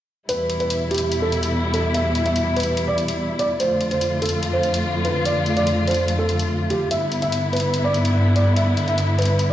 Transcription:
0.29 string section E2 B2 G3 E4, felt piano B4, closed hi-hat
0.50 closed hi-hat
0.60 felt piano B4, closed hi-hat
0.70 closed hi-hat
0.91 felt piano G4, closed hi-hat
0.94 closed hi-hat
0.98 closed hi-hat
1.12 closed hi-hat
1.22 felt piano A4
1.32 closed hi-hat
1.43 closed hi-hat
1.74 felt piano A4, closed hi-hat
1.94 felt piano E5, closed hi-hat
2.15 closed hi-hat
2.26 felt piano E5, closed hi-hat
2.36 closed hi-hat
2.56 felt piano B4, closed hi-hat
2.60 closed hi-hat
2.63 closed hi-hat
2.77 closed hi-hat
2.88 felt piano D5
2.98 closed hi-hat
3.08 closed hi-hat
3.39 felt piano D5, closed hi-hat
3.60 string section F2 D3 A3 F4, felt piano C5, closed hi-hat
3.81 closed hi-hat
3.91 felt piano C5, closed hi-hat
4.01 closed hi-hat
4.22 felt piano A4, closed hi-hat
4.26 closed hi-hat
4.29 closed hi-hat
4.43 closed hi-hat
4.53 felt piano C5
4.63 closed hi-hat
4.74 closed hi-hat
5.05 felt piano B4, closed hi-hat
5.25 felt piano D5, closed hi-hat
5.46 closed hi-hat
5.57 felt piano D5, closed hi-hat
5.67 closed hi-hat
5.87 felt piano C5, closed hi-hat
5.91 closed hi-hat
5.94 closed hi-hat
6.08 closed hi-hat
6.19 felt piano A4
6.29 closed hi-hat
6.39 closed hi-hat
6.70 felt piano G4, closed hi-hat
6.91 string section G2 D3 B3 E4, felt piano E5, closed hi-hat
7.12 closed hi-hat
7.22 felt piano E5, closed hi-hat
7.32 closed hi-hat
7.53 felt piano B4, closed hi-hat
7.57 closed hi-hat
7.60 closed hi-hat
7.74 closed hi-hat
7.84 felt piano D5
7.94 closed hi-hat
8.05 closed hi-hat
8.36 felt piano D5, closed hi-hat
8.56 felt piano E5, closed hi-hat
8.77 closed hi-hat
8.88 felt piano E5, closed hi-hat
8.98 closed hi-hat
9.18 felt piano B4, closed hi-hat
9.22 closed hi-hat
9.25 closed hi-hat
9.39 closed hi-hat

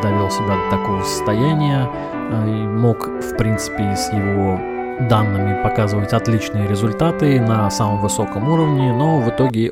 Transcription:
Already playing: harmonium D3 G3 B3, clarinet G4, flute B5
0.10 cello G2, grand piano E4
0.30 grand piano G4
0.51 cello G2, grand piano A4
0.90 cello D3, grand piano G4
1.11 grand piano F#4
1.31 cello G2, grand piano E4
1.51 grand piano F#5
1.71 cello D3
1.91 cello D3, grand piano E4
2.12 cello B2, grand piano D4
2.32 cello A2, grand piano E4
2.53 cello A2, grand piano G4, clarinet A4
2.93 cello E2, grand piano G4
3.13 grand piano F#4, flute C5
3.34 cello A2, grand piano E4, flute E5
3.55 grand piano D4
3.75 cello E2, flute F#5
3.96 grand piano C4
4.15 cello A2, grand piano D4, flute E5
4.35 grand piano E4, flute F#5
4.55 cello E2, grand piano F#4, clarinet B4, flute G5
4.78 flute F#5
4.96 cello B2, grand piano E4
5.17 grand piano D4, flute E5
5.37 cello E2, grand piano F#4, flute F#5
5.58 grand piano G4
5.77 cello B2, flute E5
5.98 grand piano E4, flute D5
6.19 cello D2, grand piano D4
6.40 grand piano E4
6.59 cello C2, grand piano G4, clarinet C5
6.99 cello G2, grand piano G4
7.19 grand piano F#4, flute E5
7.39 cello C2, grand piano E4, flute G5
7.59 grand piano D4, flute A5
7.79 cello G2
8.02 grand piano C4
8.20 cello C2, grand piano D4, flute G5
8.41 grand piano E4, flute B5
8.60 cello D2, grand piano F#4, clarinet D5
8.80 flute A5
9.00 cello A2, grand piano E4
9.20 grand piano D4, flute G5
9.39 cello D2, grand piano E4, flute A5

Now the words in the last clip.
довел себя до такого состояния, Э, мог, в принципе, с его данными показывать отличные результаты на самом высоком уровне, но в итоге